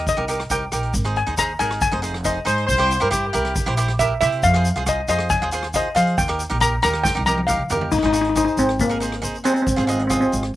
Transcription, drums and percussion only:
0.07 kick loud
0.07 closed hi-hat medium
0.07 shaker medium
0.28 closed hi-hat medium
0.28 shaker medium
0.40 cross-stick medium
0.40 closed hi-hat medium
0.50 kick medium
0.50 closed hi-hat medium
0.50 shaker medium
0.72 cross-stick medium
0.72 closed hi-hat medium
0.72 shaker medium
0.83 closed hi-hat medium
0.93 kick loud
0.93 closed hi-hat medium
0.93 shaker medium
1.05 cross-stick medium
1.16 closed hi-hat medium
1.27 closed hi-hat medium
1.38 kick medium
1.38 cross-stick medium
1.38 closed hi-hat medium
1.38 shaker loud
1.60 closed hi-hat medium
1.60 shaker medium
1.71 cross-stick medium
1.71 closed hi-hat medium
1.81 kick loud
1.81 closed hi-hat medium
1.81 shaker medium
2.03 closed hi-hat medium
2.03 shaker medium
2.14 cross-stick medium
2.14 closed hi-hat medium
2.25 kick medium
2.25 closed hi-hat medium
2.25 shaker medium
2.47 cross-stick medium
2.47 closed hi-hat medium
2.47 shaker medium
2.58 closed hi-hat medium
2.69 kick loud
2.69 closed hi-hat medium
2.69 shaker medium
2.80 cross-stick medium
2.91 closed hi-hat medium
2.91 shaker medium
3.02 closed hi-hat medium
3.12 kick medium
3.12 cross-stick medium
3.12 closed hi-hat medium
3.12 shaker loud
3.34 closed hi-hat medium
3.34 shaker medium
3.45 cross-stick medium
3.45 closed hi-hat medium
3.56 kick loud
3.56 closed hi-hat medium
3.56 shaker medium
3.77 closed hi-hat medium
3.77 shaker medium
3.88 cross-stick medium
3.88 closed hi-hat medium
3.99 kick medium
3.99 closed hi-hat medium
3.99 shaker medium
4.21 cross-stick medium
4.21 closed hi-hat medium
4.21 shaker medium
4.32 closed hi-hat medium
4.43 kick loud
4.43 closed hi-hat medium
4.43 shaker loud
4.54 cross-stick medium
4.65 closed hi-hat medium
4.65 shaker medium
4.76 closed hi-hat medium
4.86 kick medium
4.86 cross-stick medium
4.86 closed hi-hat medium
4.86 shaker loud
5.08 closed hi-hat medium
5.08 shaker medium
5.19 cross-stick medium
5.19 closed hi-hat medium
5.29 kick loud
5.29 closed hi-hat medium
5.29 shaker medium
5.51 closed hi-hat medium
5.51 shaker medium
5.63 cross-stick medium
5.63 closed hi-hat medium
5.74 kick medium
5.74 closed hi-hat medium
5.74 shaker loud
5.96 cross-stick medium
5.96 closed hi-hat medium
5.96 shaker medium
6.07 closed hi-hat medium
6.18 kick loud
6.18 closed hi-hat medium
6.18 shaker loud
6.29 cross-stick medium
6.39 closed hi-hat medium
6.39 shaker medium
6.51 closed hi-hat medium
6.61 kick medium
6.61 cross-stick medium
6.61 closed hi-hat medium
6.61 shaker loud
6.83 closed hi-hat medium
6.83 shaker medium
6.93 cross-stick medium
6.93 closed hi-hat medium
7.05 kick loud
7.05 snare medium
7.05 shaker medium
7.26 high tom medium
7.26 shaker medium
7.38 high tom medium
7.48 kick medium
7.48 mid tom medium
7.48 shaker loud
7.70 floor tom medium
7.70 shaker medium
7.81 floor tom medium
7.92 kick loud
7.92 crash medium
7.92 shaker loud
8.03 cross-stick medium
8.14 closed hi-hat medium
8.14 shaker medium
8.25 closed hi-hat medium
8.36 kick medium
8.36 cross-stick medium
8.36 closed hi-hat medium
8.36 shaker loud
8.47 shaker soft
8.57 closed hi-hat medium
8.57 shaker medium
8.69 cross-stick medium
8.69 closed hi-hat medium
8.79 kick loud
8.79 closed hi-hat medium
8.79 shaker medium
8.91 shaker soft
9.02 closed hi-hat medium
9.02 shaker medium
9.12 cross-stick medium
9.12 closed hi-hat medium
9.23 kick medium
9.23 closed hi-hat medium
9.23 shaker medium
9.35 shaker soft
9.45 cross-stick medium
9.45 closed hi-hat medium
9.45 shaker medium
9.56 closed hi-hat medium
9.56 shaker soft
9.66 kick loud
9.66 closed hi-hat medium
9.66 shaker medium
9.78 cross-stick medium
9.78 shaker soft
9.88 closed hi-hat medium
9.88 shaker medium
9.99 closed hi-hat medium
10.10 kick medium
10.10 cross-stick medium
10.10 closed hi-hat medium
10.10 shaker medium
10.22 shaker soft
10.32 closed hi-hat medium
10.32 shaker medium
10.43 cross-stick medium
10.43 closed hi-hat medium

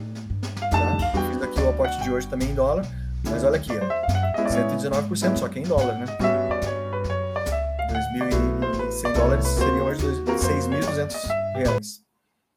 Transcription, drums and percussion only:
0.15 snare soft
0.43 snare medium
0.57 snare medium
0.71 snare medium
0.71 hi-hat pedal medium
0.99 kick medium
0.99 crash medium
1.13 brush sweep medium
1.13 snare soft
1.55 snare medium
1.55 hi-hat pedal medium
1.98 brush sweep soft
1.98 snare soft
2.40 snare medium
2.40 hi-hat pedal medium
2.83 brush sweep soft
2.83 snare soft
3.25 snare medium
3.25 hi-hat pedal medium
3.52 snare soft
3.67 brush sweep medium
3.67 snare soft
4.08 snare medium
4.08 hi-hat pedal medium
4.36 snare soft
4.50 brush sweep medium
4.50 snare soft
4.92 snare medium
4.92 hi-hat pedal medium
5.21 snare soft
5.36 brush sweep medium
5.36 snare soft
5.64 snare medium
5.77 snare medium
5.77 hi-hat pedal medium
6.05 snare soft
6.20 brush sweep soft
6.20 snare soft
6.61 snare medium
6.61 hi-hat pedal medium
7.04 brush sweep medium
7.04 snare soft
7.45 snare medium
7.45 hi-hat pedal medium
7.89 brush sweep soft
7.89 snare medium
8.30 snare medium
8.30 hi-hat pedal medium
8.73 brush sweep medium
8.73 snare soft
9.14 snare medium
9.14 hi-hat pedal medium
9.56 brush sweep soft
9.56 snare soft
9.98 snare medium
9.98 hi-hat pedal medium
10.26 snare soft
10.40 brush sweep soft
10.40 snare soft
10.81 snare medium
10.81 hi-hat pedal medium
11.10 snare soft
11.23 brush sweep medium
11.23 snare medium
11.64 snare medium
11.64 hi-hat pedal medium

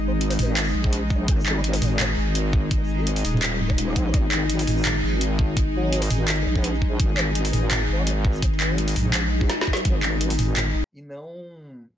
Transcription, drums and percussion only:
0.21 closed hi-hat medium
0.31 open hi-hat medium
0.39 mid tom medium
0.39 open hi-hat medium
0.57 clap loud
0.57 closed hi-hat medium
0.84 kick medium
0.93 closed hi-hat medium
1.10 kick medium
1.28 kick loud
1.28 closed hi-hat medium
1.46 clap medium
1.64 closed hi-hat medium
1.73 open hi-hat medium
1.82 mid tom soft
1.82 open hi-hat medium
2.00 clap loud
2.00 closed hi-hat medium
2.00 mid tom medium
2.35 closed hi-hat medium
2.53 kick loud
2.71 kick loud
2.71 closed hi-hat medium
3.07 closed hi-hat medium
3.16 open hi-hat medium
3.25 open hi-hat medium
3.34 mid tom medium
3.43 clap loud
3.43 closed hi-hat medium
3.60 mid tom soft
3.70 kick medium
3.78 closed hi-hat medium
3.96 kick medium
3.96 closed hi-hat soft
4.14 kick loud
4.14 closed hi-hat medium
4.32 clap medium
4.50 closed hi-hat medium
4.59 open hi-hat medium
4.67 mid tom medium
4.67 open hi-hat medium
4.85 clap loud
4.85 closed hi-hat medium
4.85 mid tom medium
5.21 closed hi-hat medium
5.39 kick loud
5.57 kick loud
5.57 closed hi-hat medium
5.93 closed hi-hat medium
6.02 open hi-hat medium
6.10 mid tom medium
6.10 open hi-hat medium
6.28 clap loud
6.28 closed hi-hat medium
6.56 kick medium
6.64 closed hi-hat medium
6.82 kick medium
7.00 kick loud
7.00 closed hi-hat medium
7.17 clap medium
7.35 closed hi-hat medium
7.45 open hi-hat medium
7.53 mid tom medium
7.53 open hi-hat medium
7.71 clap loud
7.71 closed hi-hat medium
7.71 mid tom medium
8.07 closed hi-hat medium
8.25 kick loud
8.42 kick loud
8.42 closed hi-hat medium
8.60 clap medium
8.78 closed hi-hat medium
8.88 open hi-hat medium
8.96 mid tom soft
8.96 open hi-hat medium
9.01 mid tom soft
9.05 mid tom soft
9.10 mid tom soft
9.14 clap loud
9.14 closed hi-hat medium
9.41 kick medium
9.49 snare medium
9.49 closed hi-hat medium
9.61 snare medium
9.67 kick medium
9.73 snare loud
9.73 closed hi-hat soft
9.85 kick loud
9.85 closed hi-hat medium
10.03 clap medium
10.21 closed hi-hat medium
10.30 open hi-hat medium
10.39 mid tom medium
10.39 open hi-hat medium
10.57 clap loud
10.57 closed hi-hat medium
10.57 mid tom medium

